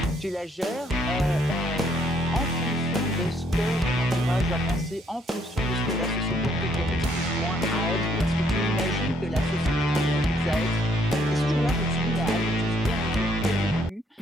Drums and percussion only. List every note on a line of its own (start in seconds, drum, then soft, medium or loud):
0.03 kick loud
0.03 open hi-hat medium
0.61 snare loud
0.61 open hi-hat medium
0.91 kick loud
1.20 kick loud
1.20 open hi-hat medium
1.78 snare loud
1.78 open hi-hat medium
2.36 kick medium
2.36 open hi-hat medium
2.94 snare loud
2.94 open hi-hat medium
3.11 snare soft
3.53 kick loud
3.53 open hi-hat medium
3.82 kick loud
4.11 snare loud
4.11 open hi-hat medium
4.40 kick loud
4.69 kick loud
4.69 open hi-hat medium
5.28 snare loud
5.28 open hi-hat medium
5.58 kick loud
5.88 snare medium
6.02 snare medium
6.31 high tom medium
6.45 mid tom medium
6.74 floor tom loud
6.88 floor tom medium
7.04 kick loud
7.04 crash loud
7.04 crash medium
7.62 snare loud
7.62 crash medium
8.20 kick loud
8.20 crash medium
8.49 kick loud
8.78 snare loud
8.78 crash medium
9.36 kick loud
9.36 crash medium
9.66 kick loud
9.95 snare loud
9.95 crash medium
10.24 kick loud
10.53 kick loud
10.53 crash medium
11.11 snare loud
11.11 crash medium
11.69 kick loud
11.69 crash medium
12.14 snare soft
12.27 snare loud
12.27 crash medium
12.85 kick loud
12.85 crash medium
13.14 kick loud
13.44 snare loud
13.44 crash medium